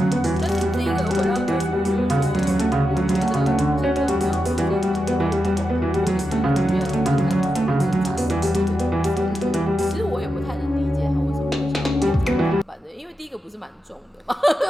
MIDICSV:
0, 0, Header, 1, 6, 480
1, 0, Start_track
1, 0, Tempo, 495868
1, 112, Time_signature, 4, 2, 24, 8
1, 12212, End_track
2, 0, Start_track
2, 0, Title_t, "Synth texture"
2, 0, Program_c, 0, 99
2, 0, Note_on_c, 0, 78, 85
2, 9713, Note_off_c, 0, 78, 0
2, 12212, End_track
3, 0, Start_track
3, 0, Title_t, "Felt piano"
3, 0, Program_c, 1, 0
3, 113, Note_on_c, 1, 59, 77
3, 155, Note_off_c, 1, 59, 0
3, 233, Note_on_c, 1, 52, 95
3, 303, Note_off_c, 1, 52, 0
3, 473, Note_on_c, 1, 55, 71
3, 543, Note_off_c, 1, 55, 0
3, 593, Note_on_c, 1, 55, 77
3, 663, Note_off_c, 1, 55, 0
3, 713, Note_on_c, 1, 59, 70
3, 755, Note_off_c, 1, 59, 0
3, 833, Note_on_c, 1, 52, 94
3, 903, Note_off_c, 1, 52, 0
3, 1073, Note_on_c, 1, 55, 75
3, 1143, Note_off_c, 1, 55, 0
3, 1193, Note_on_c, 1, 55, 74
3, 1263, Note_off_c, 1, 55, 0
3, 1312, Note_on_c, 1, 59, 73
3, 1355, Note_off_c, 1, 59, 0
3, 1433, Note_on_c, 1, 52, 96
3, 1503, Note_off_c, 1, 52, 0
3, 1673, Note_on_c, 1, 55, 69
3, 1743, Note_off_c, 1, 55, 0
3, 1793, Note_on_c, 1, 55, 70
3, 1863, Note_off_c, 1, 55, 0
3, 1913, Note_on_c, 1, 59, 76
3, 1955, Note_off_c, 1, 59, 0
3, 2033, Note_on_c, 1, 49, 92
3, 2103, Note_off_c, 1, 49, 0
3, 2272, Note_on_c, 1, 54, 70
3, 2343, Note_off_c, 1, 54, 0
3, 2393, Note_on_c, 1, 54, 70
3, 2463, Note_off_c, 1, 54, 0
3, 2513, Note_on_c, 1, 57, 81
3, 2555, Note_off_c, 1, 57, 0
3, 2632, Note_on_c, 1, 49, 94
3, 2703, Note_off_c, 1, 49, 0
3, 2873, Note_on_c, 1, 54, 70
3, 2943, Note_off_c, 1, 54, 0
3, 2993, Note_on_c, 1, 54, 77
3, 3063, Note_off_c, 1, 54, 0
3, 3113, Note_on_c, 1, 57, 73
3, 3155, Note_off_c, 1, 57, 0
3, 3233, Note_on_c, 1, 49, 73
3, 3303, Note_off_c, 1, 49, 0
3, 3353, Note_on_c, 1, 57, 74
3, 3423, Note_off_c, 1, 57, 0
3, 3473, Note_on_c, 1, 50, 73
3, 3578, Note_off_c, 1, 50, 0
3, 3712, Note_on_c, 1, 61, 91
3, 3755, Note_off_c, 1, 61, 0
3, 3832, Note_on_c, 1, 61, 73
3, 3875, Note_off_c, 1, 61, 0
3, 3952, Note_on_c, 1, 55, 76
3, 4023, Note_off_c, 1, 55, 0
3, 4072, Note_on_c, 1, 55, 74
3, 4143, Note_off_c, 1, 55, 0
3, 4313, Note_on_c, 1, 59, 72
3, 4355, Note_off_c, 1, 59, 0
3, 4432, Note_on_c, 1, 52, 93
3, 4503, Note_off_c, 1, 52, 0
3, 4553, Note_on_c, 1, 55, 71
3, 4623, Note_off_c, 1, 55, 0
3, 4673, Note_on_c, 1, 55, 71
3, 4743, Note_off_c, 1, 55, 0
3, 4913, Note_on_c, 1, 59, 78
3, 4955, Note_off_c, 1, 59, 0
3, 5032, Note_on_c, 1, 52, 96
3, 5103, Note_off_c, 1, 52, 0
3, 5153, Note_on_c, 1, 55, 71
3, 5223, Note_off_c, 1, 55, 0
3, 5273, Note_on_c, 1, 55, 76
3, 5343, Note_off_c, 1, 55, 0
3, 5513, Note_on_c, 1, 59, 72
3, 5555, Note_off_c, 1, 59, 0
3, 5633, Note_on_c, 1, 52, 89
3, 5703, Note_off_c, 1, 52, 0
3, 5753, Note_on_c, 1, 55, 75
3, 5823, Note_off_c, 1, 55, 0
3, 5872, Note_on_c, 1, 54, 78
3, 5943, Note_off_c, 1, 54, 0
3, 6113, Note_on_c, 1, 57, 74
3, 6155, Note_off_c, 1, 57, 0
3, 6233, Note_on_c, 1, 49, 93
3, 6303, Note_off_c, 1, 49, 0
3, 6352, Note_on_c, 1, 54, 80
3, 6423, Note_off_c, 1, 54, 0
3, 6472, Note_on_c, 1, 54, 70
3, 6543, Note_off_c, 1, 54, 0
3, 6712, Note_on_c, 1, 57, 72
3, 6755, Note_off_c, 1, 57, 0
3, 6832, Note_on_c, 1, 49, 95
3, 6903, Note_off_c, 1, 49, 0
3, 6953, Note_on_c, 1, 54, 76
3, 7023, Note_off_c, 1, 54, 0
3, 7072, Note_on_c, 1, 54, 74
3, 7143, Note_off_c, 1, 54, 0
3, 7313, Note_on_c, 1, 57, 77
3, 7355, Note_off_c, 1, 57, 0
3, 7433, Note_on_c, 1, 49, 95
3, 7503, Note_off_c, 1, 49, 0
3, 7553, Note_on_c, 1, 54, 71
3, 7623, Note_off_c, 1, 54, 0
3, 7673, Note_on_c, 1, 54, 77
3, 7743, Note_off_c, 1, 54, 0
3, 7913, Note_on_c, 1, 59, 73
3, 7955, Note_off_c, 1, 59, 0
3, 8033, Note_on_c, 1, 52, 93
3, 8103, Note_off_c, 1, 52, 0
3, 8153, Note_on_c, 1, 55, 72
3, 8223, Note_off_c, 1, 55, 0
3, 8273, Note_on_c, 1, 55, 83
3, 8343, Note_off_c, 1, 55, 0
3, 8513, Note_on_c, 1, 59, 72
3, 8555, Note_off_c, 1, 59, 0
3, 8633, Note_on_c, 1, 52, 92
3, 8703, Note_off_c, 1, 52, 0
3, 8753, Note_on_c, 1, 55, 74
3, 8823, Note_off_c, 1, 55, 0
3, 8873, Note_on_c, 1, 55, 76
3, 8943, Note_off_c, 1, 55, 0
3, 9113, Note_on_c, 1, 59, 76
3, 9155, Note_off_c, 1, 59, 0
3, 9233, Note_on_c, 1, 52, 96
3, 9303, Note_off_c, 1, 52, 0
3, 9353, Note_on_c, 1, 55, 74
3, 9423, Note_off_c, 1, 55, 0
3, 9473, Note_on_c, 1, 55, 75
3, 9543, Note_off_c, 1, 55, 0
3, 11633, Note_on_c, 1, 55, 78
3, 11703, Note_off_c, 1, 55, 0
3, 11873, Note_on_c, 1, 59, 75
3, 11915, Note_off_c, 1, 59, 0
3, 11993, Note_on_c, 1, 52, 99
3, 12063, Note_off_c, 1, 52, 0
3, 12113, Note_on_c, 1, 55, 84
3, 12183, Note_off_c, 1, 55, 0
3, 12212, End_track
4, 0, Start_track
4, 0, Title_t, "Analog synth pad"
4, 0, Program_c, 2, 89
4, 112, Note_on_c, 2, 40, 74
4, 112, Note_on_c, 2, 52, 72
4, 112, Note_on_c, 2, 55, 69
4, 112, Note_on_c, 2, 66, 80
4, 2013, Note_off_c, 2, 40, 0
4, 2013, Note_off_c, 2, 52, 0
4, 2013, Note_off_c, 2, 55, 0
4, 2033, Note_on_c, 2, 38, 75
4, 2033, Note_on_c, 2, 50, 72
4, 2033, Note_on_c, 2, 61, 69
4, 3933, Note_off_c, 2, 50, 0
4, 3933, Note_off_c, 2, 61, 0
4, 3934, Note_off_c, 2, 38, 0
4, 3952, Note_on_c, 2, 40, 79
4, 3952, Note_on_c, 2, 52, 68
4, 3952, Note_on_c, 2, 55, 71
4, 5853, Note_off_c, 2, 40, 0
4, 5853, Note_off_c, 2, 52, 0
4, 5853, Note_off_c, 2, 55, 0
4, 5873, Note_on_c, 2, 38, 75
4, 5873, Note_on_c, 2, 50, 72
4, 5873, Note_on_c, 2, 61, 70
4, 7774, Note_off_c, 2, 38, 0
4, 7774, Note_off_c, 2, 50, 0
4, 7774, Note_off_c, 2, 61, 0
4, 7792, Note_on_c, 2, 40, 80
4, 7792, Note_on_c, 2, 52, 72
4, 7793, Note_on_c, 2, 55, 69
4, 9693, Note_off_c, 2, 40, 0
4, 9693, Note_off_c, 2, 52, 0
4, 9694, Note_off_c, 2, 55, 0
4, 9713, Note_on_c, 2, 38, 78
4, 9713, Note_on_c, 2, 50, 71
4, 9713, Note_on_c, 2, 61, 70
4, 11594, Note_off_c, 2, 66, 0
4, 11613, Note_off_c, 2, 38, 0
4, 11613, Note_off_c, 2, 61, 0
4, 11614, Note_off_c, 2, 50, 0
4, 11633, Note_on_c, 2, 40, 79
4, 11633, Note_on_c, 2, 52, 72
4, 11633, Note_on_c, 2, 55, 73
4, 11633, Note_on_c, 2, 66, 87
4, 12212, Note_off_c, 2, 40, 0
4, 12212, Note_off_c, 2, 52, 0
4, 12212, Note_off_c, 2, 55, 0
4, 12212, Note_off_c, 2, 66, 0
4, 12212, End_track
5, 0, Start_track
5, 0, Title_t, "Percussion blips"
5, 11873, Note_on_c, 9, 76, 58
5, 11969, Note_off_c, 9, 76, 0
5, 12212, End_track
6, 0, Start_track
6, 0, Title_t, "Drums"
6, 113, Note_on_c, 9, 42, 95
6, 209, Note_off_c, 9, 42, 0
6, 233, Note_on_c, 9, 46, 70
6, 329, Note_off_c, 9, 46, 0
6, 352, Note_on_c, 9, 42, 29
6, 383, Note_off_c, 9, 42, 0
6, 383, Note_on_c, 9, 42, 32
6, 412, Note_off_c, 9, 42, 0
6, 412, Note_on_c, 9, 42, 37
6, 442, Note_off_c, 9, 42, 0
6, 442, Note_on_c, 9, 42, 43
6, 473, Note_off_c, 9, 42, 0
6, 473, Note_on_c, 9, 42, 42
6, 473, Note_on_c, 9, 46, 70
6, 503, Note_off_c, 9, 42, 0
6, 503, Note_on_c, 9, 42, 49
6, 533, Note_off_c, 9, 42, 0
6, 533, Note_on_c, 9, 42, 50
6, 563, Note_off_c, 9, 42, 0
6, 563, Note_on_c, 9, 42, 53
6, 569, Note_off_c, 9, 46, 0
6, 593, Note_off_c, 9, 42, 0
6, 593, Note_on_c, 9, 42, 91
6, 690, Note_off_c, 9, 42, 0
6, 713, Note_on_c, 9, 42, 37
6, 810, Note_off_c, 9, 42, 0
6, 953, Note_on_c, 9, 42, 62
6, 1033, Note_off_c, 9, 42, 0
6, 1033, Note_on_c, 9, 42, 23
6, 1073, Note_off_c, 9, 42, 0
6, 1073, Note_on_c, 9, 42, 82
6, 1113, Note_off_c, 9, 42, 0
6, 1113, Note_on_c, 9, 42, 68
6, 1153, Note_off_c, 9, 42, 0
6, 1153, Note_on_c, 9, 42, 53
6, 1193, Note_off_c, 9, 42, 0
6, 1193, Note_on_c, 9, 42, 40
6, 1290, Note_off_c, 9, 42, 0
6, 1313, Note_on_c, 9, 42, 66
6, 1409, Note_off_c, 9, 42, 0
6, 1433, Note_on_c, 9, 42, 36
6, 1529, Note_off_c, 9, 42, 0
6, 1552, Note_on_c, 9, 42, 91
6, 1649, Note_off_c, 9, 42, 0
6, 1792, Note_on_c, 9, 46, 56
6, 1889, Note_off_c, 9, 46, 0
6, 2032, Note_on_c, 9, 42, 85
6, 2129, Note_off_c, 9, 42, 0
6, 2152, Note_on_c, 9, 46, 73
6, 2249, Note_off_c, 9, 46, 0
6, 2272, Note_on_c, 9, 42, 28
6, 2312, Note_off_c, 9, 42, 0
6, 2312, Note_on_c, 9, 42, 38
6, 2352, Note_off_c, 9, 42, 0
6, 2352, Note_on_c, 9, 42, 49
6, 2392, Note_on_c, 9, 46, 73
6, 2449, Note_off_c, 9, 42, 0
6, 2489, Note_off_c, 9, 46, 0
6, 2512, Note_on_c, 9, 42, 86
6, 2609, Note_off_c, 9, 42, 0
6, 2632, Note_on_c, 9, 42, 35
6, 2729, Note_off_c, 9, 42, 0
6, 2872, Note_on_c, 9, 42, 35
6, 2969, Note_off_c, 9, 42, 0
6, 2992, Note_on_c, 9, 42, 80
6, 3052, Note_off_c, 9, 42, 0
6, 3052, Note_on_c, 9, 42, 65
6, 3112, Note_off_c, 9, 42, 0
6, 3112, Note_on_c, 9, 42, 59
6, 3172, Note_off_c, 9, 42, 0
6, 3172, Note_on_c, 9, 42, 47
6, 3232, Note_off_c, 9, 42, 0
6, 3232, Note_on_c, 9, 42, 62
6, 3329, Note_off_c, 9, 42, 0
6, 3352, Note_on_c, 9, 42, 35
6, 3449, Note_off_c, 9, 42, 0
6, 3472, Note_on_c, 9, 42, 86
6, 3569, Note_off_c, 9, 42, 0
6, 3832, Note_on_c, 9, 42, 35
6, 3929, Note_off_c, 9, 42, 0
6, 3952, Note_on_c, 9, 42, 87
6, 4049, Note_off_c, 9, 42, 0
6, 4072, Note_on_c, 9, 46, 75
6, 4169, Note_off_c, 9, 46, 0
6, 4193, Note_on_c, 9, 42, 62
6, 4289, Note_off_c, 9, 42, 0
6, 4313, Note_on_c, 9, 46, 73
6, 4409, Note_off_c, 9, 46, 0
6, 4432, Note_on_c, 9, 42, 85
6, 4529, Note_off_c, 9, 42, 0
6, 4673, Note_on_c, 9, 42, 56
6, 4769, Note_off_c, 9, 42, 0
6, 4792, Note_on_c, 9, 42, 33
6, 4889, Note_off_c, 9, 42, 0
6, 4912, Note_on_c, 9, 42, 83
6, 5009, Note_off_c, 9, 42, 0
6, 5152, Note_on_c, 9, 42, 64
6, 5249, Note_off_c, 9, 42, 0
6, 5272, Note_on_c, 9, 42, 36
6, 5369, Note_off_c, 9, 42, 0
6, 5392, Note_on_c, 9, 42, 80
6, 5489, Note_off_c, 9, 42, 0
6, 5752, Note_on_c, 9, 42, 35
6, 5849, Note_off_c, 9, 42, 0
6, 5872, Note_on_c, 9, 42, 85
6, 5969, Note_off_c, 9, 42, 0
6, 5992, Note_on_c, 9, 46, 74
6, 6089, Note_off_c, 9, 46, 0
6, 6113, Note_on_c, 9, 42, 60
6, 6209, Note_off_c, 9, 42, 0
6, 6352, Note_on_c, 9, 42, 84
6, 6449, Note_off_c, 9, 42, 0
6, 6473, Note_on_c, 9, 42, 34
6, 6569, Note_off_c, 9, 42, 0
6, 6593, Note_on_c, 9, 42, 25
6, 6633, Note_off_c, 9, 42, 0
6, 6633, Note_on_c, 9, 42, 34
6, 6673, Note_off_c, 9, 42, 0
6, 6673, Note_on_c, 9, 42, 46
6, 6713, Note_off_c, 9, 42, 0
6, 6713, Note_on_c, 9, 42, 34
6, 6810, Note_off_c, 9, 42, 0
6, 6833, Note_on_c, 9, 42, 86
6, 6930, Note_off_c, 9, 42, 0
6, 6953, Note_on_c, 9, 42, 38
6, 7050, Note_off_c, 9, 42, 0
6, 7073, Note_on_c, 9, 42, 62
6, 7170, Note_off_c, 9, 42, 0
6, 7193, Note_on_c, 9, 42, 35
6, 7290, Note_off_c, 9, 42, 0
6, 7313, Note_on_c, 9, 42, 85
6, 7410, Note_off_c, 9, 42, 0
6, 7553, Note_on_c, 9, 46, 57
6, 7650, Note_off_c, 9, 46, 0
6, 7673, Note_on_c, 9, 42, 35
6, 7770, Note_off_c, 9, 42, 0
6, 7793, Note_on_c, 9, 42, 87
6, 7890, Note_off_c, 9, 42, 0
6, 7913, Note_on_c, 9, 46, 80
6, 8010, Note_off_c, 9, 46, 0
6, 8033, Note_on_c, 9, 42, 61
6, 8130, Note_off_c, 9, 42, 0
6, 8153, Note_on_c, 9, 46, 77
6, 8250, Note_off_c, 9, 46, 0
6, 8273, Note_on_c, 9, 42, 90
6, 8370, Note_off_c, 9, 42, 0
6, 8393, Note_on_c, 9, 42, 35
6, 8490, Note_off_c, 9, 42, 0
6, 8513, Note_on_c, 9, 42, 59
6, 8610, Note_off_c, 9, 42, 0
6, 8753, Note_on_c, 9, 42, 83
6, 8850, Note_off_c, 9, 42, 0
6, 8873, Note_on_c, 9, 42, 38
6, 8970, Note_off_c, 9, 42, 0
6, 9053, Note_on_c, 9, 42, 61
6, 9113, Note_off_c, 9, 42, 0
6, 9113, Note_on_c, 9, 42, 36
6, 9210, Note_off_c, 9, 42, 0
6, 9233, Note_on_c, 9, 42, 84
6, 9330, Note_off_c, 9, 42, 0
6, 9473, Note_on_c, 9, 46, 59
6, 9513, Note_off_c, 9, 46, 0
6, 9513, Note_on_c, 9, 46, 50
6, 9553, Note_off_c, 9, 46, 0
6, 9553, Note_on_c, 9, 46, 39
6, 9593, Note_on_c, 9, 42, 37
6, 9650, Note_off_c, 9, 46, 0
6, 9690, Note_off_c, 9, 42, 0
6, 11153, Note_on_c, 9, 38, 64
6, 11250, Note_off_c, 9, 38, 0
6, 11373, Note_on_c, 9, 38, 78
6, 11469, Note_off_c, 9, 38, 0
6, 11472, Note_on_c, 9, 38, 92
6, 11569, Note_off_c, 9, 38, 0
6, 11633, Note_on_c, 9, 42, 59
6, 11729, Note_off_c, 9, 42, 0
6, 11753, Note_on_c, 9, 36, 126
6, 11849, Note_off_c, 9, 36, 0
6, 11873, Note_on_c, 9, 42, 86
6, 11969, Note_off_c, 9, 42, 0
6, 12212, End_track
0, 0, End_of_file